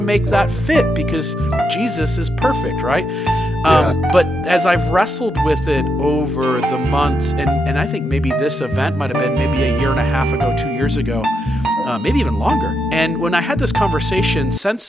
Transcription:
Already playing: tine electric piano A#2 F3 D4 A4, clean electric guitar A3 F4
0.14 fingered electric bass A#1
0.33 fingered electric bass A1, grand piano C5
0.74 fingered electric bass A#1, tine electric piano F3 A#3 D4 G4, grand piano D5
1.40 fingered electric bass D2
1.52 grand piano E5
1.59 grand piano F5
2.00 fingered electric bass A#1
2.41 tine electric piano F3 A#3 D4 A4, grand piano A5
3.27 fingered electric bass A1, grand piano A5
3.67 fingered electric bass F1, tine electric piano F3 C4 D#4 A4
4.03 grand piano F#5
4.10 grand piano G5
4.52 grand piano F5
4.75 fingered electric bass A#1
5.36 fingered electric bass C2, grand piano A5
5.77 tine electric piano F3 C4 D#4 G4
5.85 tine electric piano A4
6.43 clean electric guitar D#4 C5
6.62 clean electric guitar C4 A4, grand piano G5
6.84 fingered electric bass D2, clean electric guitar A3 F4
7.04 fingered electric bass D2
7.44 fingered electric bass D#2, tine electric piano D3 D#3 A#3 G4, grand piano F5
8.11 fingered electric bass D#2
8.30 grand piano D#5
8.72 fingered electric bass G2
9.13 tine electric piano D3 A#3 D4 A#4, clean electric guitar A#3 G4, grand piano D5
9.36 fingered electric bass D#2, clean electric guitar D4 A#4
9.56 fingered electric bass D2, clean electric guitar F4 D5
9.78 fingered electric bass A#1, clean electric guitar D4 A#4
9.98 fingered electric bass D2
10.20 clean electric guitar A#3 G4
10.40 fingered electric bass A1, grand piano F5
10.81 fingered electric bass A#1, tine electric piano F3 A3 A#3 D4
11.24 grand piano A5
11.46 fingered electric bass C2
11.65 grand piano A#5
12.08 fingered electric bass D2
12.49 tine electric piano F3 A#3 D4 A4, grand piano A5
12.92 fingered electric bass A#1
13.57 fingered electric bass A#1
13.75 fingered electric bass A1, grand piano A5
14.17 fingered electric bass A#1, tine electric piano F3 A#3 D4 A4

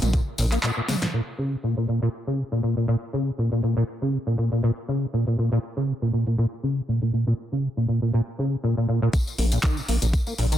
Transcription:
0.02 analog synth bass A#1, acid bass A#2, closed hi-hat, mid tom, tambourine
0.13 acid bass A#2, kick, closed hi-hat, tambourine
0.38 analog synth bass A#1, acid bass A#2, open hi-hat, tambourine
0.52 acid bass A#3, clap, closed hi-hat, tambourine
0.63 acid bass A#2, clap, closed hi-hat, tambourine
0.77 acid bass A#2
0.88 acid bass C#3, snare, mid tom, open hi-hat, tambourine
1.02 acid bass A#2, snare, closed hi-hat, tambourine
1.13 acid bass A#2
1.38 acid bass C#3
1.52 acid bass C3
1.63 acid bass A#2
1.77 acid bass A#2
1.88 acid bass A#2
2.02 acid bass A#2
2.27 acid bass C#3
2.38 acid bass C3
2.52 acid bass A#2
2.63 acid bass A#2
2.77 acid bass A#2
2.88 acid bass A#2
3.13 acid bass C#3
3.27 acid bass C3
3.38 acid bass A#2
3.52 acid bass A#2
3.63 acid bass A#2
3.77 acid bass A#2
4.02 acid bass C#3
4.13 acid bass C3
4.27 acid bass A#2
4.38 acid bass A#2
4.52 acid bass A#2
4.63 acid bass A#2
4.88 acid bass C#3
5.02 acid bass C3
5.13 acid bass A#2
5.27 acid bass A#2
5.38 acid bass A#2
5.52 acid bass A#2
5.77 acid bass C#3
5.88 acid bass C3
6.02 acid bass A#2
6.13 acid bass A#2
6.27 acid bass A#2
6.38 acid bass A#2
6.63 acid bass C#3
6.77 acid bass C3
6.88 acid bass A#2
7.02 acid bass A#2
7.13 acid bass A#2
7.27 acid bass A#2
7.52 acid bass C#3
7.63 acid bass C3
7.77 acid bass A#2
7.88 acid bass A#2
8.02 acid bass A#2
8.13 acid bass A#2
8.38 acid bass C#3
8.52 acid bass C3
8.63 acid bass A#2
8.77 acid bass A#2
8.89 acid bass A#2
9.02 acid bass A#2
9.13 acid bass A#2, kick, closed hi-hat, tambourine
9.27 tambourine
9.38 analog synth bass A#1, acid bass A#3, open hi-hat
9.52 acid bass A#2, closed hi-hat, tambourine
9.62 acid bass D#3, kick, clap, closed hi-hat, tambourine
9.77 acid bass A#2, tambourine
9.88 analog synth bass A#1, acid bass A#3, open hi-hat
10.02 analog synth bass A#1, acid bass A#2, closed hi-hat, tambourine
10.13 kick, closed hi-hat, tambourine
10.26 acid bass A#3, tambourine
10.38 analog synth bass A#1, acid bass A#2, open hi-hat
10.52 acid bass D#3, closed hi-hat, tambourine

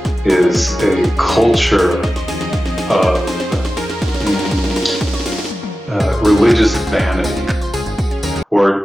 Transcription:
Already playing: digital synth lead G#4, violin section G#4, riser
0.05 ambient pad D#2 D#3 C#4 F#4, kick, snare, closed hi-hat
0.18 closed hi-hat
0.30 supersaw synth F#3 C#4 D#4 A#4, synth pluck A#4, snare, open hi-hat
0.42 synth pluck C#4, closed hi-hat
0.55 synth pluck C#4, kick, snare, closed hi-hat
0.67 synth pluck C#5, closed hi-hat
0.79 supersaw synth F#3 C#4 D#4 A#4, synth pluck A#4, snare, open hi-hat
0.92 supersaw synth F#3 C#4 D#4 A#4, closed hi-hat
1.04 synth pluck F#4, kick, snare, closed hi-hat
1.17 synth pluck C#4, closed hi-hat
1.29 supersaw synth F#3 C#4 D#4 C#5, synth pluck A#4, snare, open hi-hat
1.42 synth pluck F#4, closed hi-hat
1.54 kick, snare, closed hi-hat
1.66 closed hi-hat
1.79 supersaw synth F#3 C#4 D#4 A#4, synth pluck A#4, snare, open hi-hat
1.91 synth pluck C#4, closed hi-hat
2.03 ambient pad F2 F3 D#4 G#4, synth pluck C4, violin section D#5, digital synth lead D#5, kick, snare, closed hi-hat
2.16 synth pluck C5, snare, closed hi-hat
2.28 supersaw synth F3 C4 D#4 G#4, synth pluck G#4, snare, open hi-hat
2.41 snare, closed hi-hat
2.53 synth pluck F4, kick, snare, closed hi-hat
2.66 synth pluck C4, snare, closed hi-hat
2.78 supersaw synth F3 C4 D#4 G#4, synth pluck G#4, snare, open hi-hat
2.90 supersaw synth F3 C4 D#4 G#4, synth pluck F4, snare, closed hi-hat
3.03 violin section C5, digital synth lead C5, kick, snare, closed hi-hat
3.15 snare, closed hi-hat
3.27 supersaw synth F3 C4 D#4 C5, synth pluck G#4, snare, open hi-hat
3.40 synth pluck C4, snare, closed hi-hat
3.52 synth pluck C4, kick, snare, closed hi-hat
3.65 synth pluck C5, snare, closed hi-hat
3.77 supersaw synth F3 C4 D#4 G#4, synth pluck G#4, violin section A#4, digital synth lead A#4, snare, open hi-hat
3.90 snare, closed hi-hat
4.02 ambient pad F#2 F#3 F4 A#4, synth pluck F#4, kick, snare, closed hi-hat
4.08 snare
4.14 synth pluck C#4, snare, closed hi-hat
4.20 snare
4.26 supersaw synth F#3 C#4 F4 A#4, synth pluck A#4, snare, open hi-hat
4.33 snare
4.39 synth pluck F#4, snare, closed hi-hat
4.45 snare
4.51 kick, snare, closed hi-hat
4.58 snare
4.64 snare, closed hi-hat
4.70 snare
4.76 supersaw synth F#3 C#4 F4 A#4, synth pluck A#4, snare, open hi-hat
4.82 snare
4.89 supersaw synth F#3 C#4 F4 A#4, synth pluck C#4, snare, closed hi-hat
4.95 snare
5.01 synth pluck C#4, kick, snare, closed hi-hat
5.07 snare
5.13 synth pluck C#5, snare, closed hi-hat
5.20 snare
5.26 supersaw synth F#3 C#4 F4 A#4, synth pluck F4, snare, open hi-hat
5.32 snare
5.38 snare, closed hi-hat
5.44 snare
5.51 high tom
5.63 high tom
5.88 mid tom
6.00 ambient pad C#3 G#3 F4 C5, synth pluck C4, violin section G#4, digital synth lead G#4, kick, closed hi-hat, tambourine, sub drop
6.13 synth pluck C5, closed hi-hat
6.25 analog synth bass C#2, supersaw synth G#3 C#4 F4 C5, synth pluck G#4, open hi-hat, tambourine
6.37 analog synth bass C#2, closed hi-hat, tambourine
6.50 synth pluck F4, kick, clap, closed hi-hat, tambourine
6.62 synth pluck C4, closed hi-hat, tambourine
6.74 analog synth bass C#2, supersaw synth G#3 C#4 F4 C5, synth pluck G#4, clap, open hi-hat, tambourine
6.87 analog synth bass C#2, supersaw synth G#3 C#4 F4 C5, synth pluck F4, closed hi-hat, tambourine
6.99 violin section F4, digital synth lead F4, kick, closed hi-hat, tambourine
7.12 closed hi-hat, tambourine
7.24 analog synth bass C#2, supersaw synth G#3 C#4 F4 D#5, synth pluck G#4, open hi-hat, tambourine
7.37 analog synth bass C#2, synth pluck C4, closed hi-hat, tambourine
7.49 synth pluck C4, kick, clap, closed hi-hat, tambourine
7.61 synth pluck C5, closed hi-hat, tambourine
7.73 analog synth bass C#2, supersaw synth G#3 C#4 F4 C5, violin section G#4, synth pluck G#4, digital synth lead G#4, open hi-hat, tambourine
7.86 analog synth bass G#1, closed hi-hat, tambourine
7.98 ambient pad D#3 A#3 C#4 F#4, synth pluck F#4, kick, closed hi-hat, tambourine
8.11 synth pluck C#4, closed hi-hat
8.23 analog synth bass D#2, supersaw synth F#3 C#4 D#4 A#4, synth pluck A#4, open hi-hat, tambourine
8.36 analog synth bass D#2, synth pluck F#4, closed hi-hat, tambourine

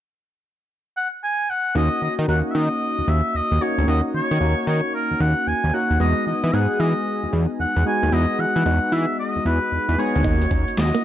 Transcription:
0.97 oboe F#5
1.24 oboe G#5
1.50 oboe F#5
1.75 analog synth bass D#2, synth keys A#3 C#4 D#4 F#4, oboe D#5
2.02 analog synth bass D#3, oboe D#5
2.19 analog synth bass D#3
2.28 analog synth bass D#2, synth keys A#3 C#4 D#4 F#4, oboe F#5
2.51 oboe E5
2.55 analog synth bass D#3, oboe D#5
2.98 analog synth bass D#2
3.08 analog synth bass D#2, oboe E5
3.35 analog synth bass D#2, oboe D#5
3.51 analog synth bass D#2
3.61 synth keys A#3 C#4 D#4 F#4, oboe C#5
3.78 analog synth bass D2
3.87 analog synth bass D#2, synth keys A#3 C#4 D#4 F#4, oboe D#5
4.14 analog synth bass D#3, oboe C#5
4.31 analog synth bass D#3
4.41 analog synth bass D#2, synth keys A#3 C#4 D#4 F#4
4.67 analog synth bass D#3, oboe C#5
4.95 oboe A#4
5.11 analog synth bass D#2
5.20 analog synth bass D#2, oboe F#5
5.47 analog synth bass D#2, oboe G#5
5.64 analog synth bass D#2
5.73 synth keys A#3 C#4 D#4 F#4, oboe F#5
5.90 analog synth bass D#2
6.00 analog synth bass E2, synth keys G#3 B3 D#4 F#4, oboe D#5
6.27 analog synth bass E3, oboe D#5
6.44 analog synth bass E3
6.53 analog synth bass G#2, synth keys G#3 B3 D#4 G#4, oboe F#5
6.80 analog synth bass E3, oboe D#5
7.23 analog synth bass E2
7.33 analog synth bass E2
7.59 analog synth bass E2, oboe F#5
7.76 analog synth bass E2
7.86 synth keys G#3 B3 D#4 F#4, oboe G#5
8.03 analog synth bass D#2
8.12 analog synth bass E2, synth keys G#3 B3 D#4 F#4, oboe D#5
8.39 analog synth bass E3, oboe F#5
8.56 analog synth bass E3
8.65 analog synth bass E2, synth keys G#3 B3 D#4 F#4
8.92 analog synth bass E3, oboe E5
9.19 oboe D#5
9.36 analog synth bass E2
9.45 analog synth bass E2, oboe B4
9.72 analog synth bass E2
9.89 analog synth bass E2
9.98 synth keys G#3 B3 D#4 G#4, oboe C#5
10.16 analog synth bass D2
10.24 analog synth bass D#2, synth keys A#3 C#4 D#4 F#4, clean electric guitar D#4, kick, closed hi-hat
10.42 muted clean electric guitar stroke, closed hi-hat
10.51 analog synth bass D#2, clean electric guitar C#4, kick, closed hi-hat
10.68 closed hi-hat
10.77 analog synth bass D#2, synth keys A#3 C#4 D#4 E4, oboe D#5, snare, clap, closed hi-hat
10.85 synth keys F#4
10.95 clean electric guitar A#3, closed hi-hat

